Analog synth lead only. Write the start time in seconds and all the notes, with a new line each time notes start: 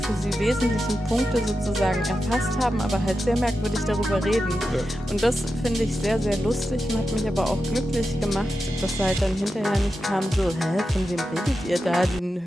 0.32 A#4
0.61 A#4
1.18 A#4
1.36 A#4
1.75 A#4
1.93 G#4
2.32 F#4
3.75 D#4
4.04 D#4
4.22 D#4
4.32 F#4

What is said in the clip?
für sie wesentlichen Punkte sozusagen erfasst haben, aber halt sehr merkwürdig darüber reden. Und das finde ich sehr, sehr lustig und hat mich aber auch glücklich gemacht, dass halt dann hinterher nicht kam so, hä, von wem redet ihr da? Den